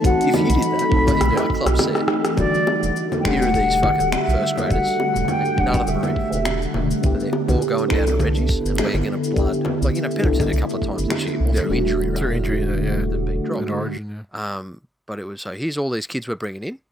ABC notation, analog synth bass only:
X:1
M:4/4
L:1/16
Q:"Swing 16ths" 1/4=103
K:Em
V:1 name="Analog synth bass" clef=bass
B,,, z2 B,,, z2 B,,, z B,,, z2 B,,, z4 | E,,, z2 E,,, z2 E,,,4 z D,,, z B,,, z2 | E,,, z2 E,,, z2 E,,, z E,,, z2 E,,,2 z E,,, z | C,, z2 C,, z2 C,,4 z G,,, z G,,, z2 |
C,, z2 C,, z2 C,, z C,, z2 G,,, z2 C,, z | E,,,12 z4 |]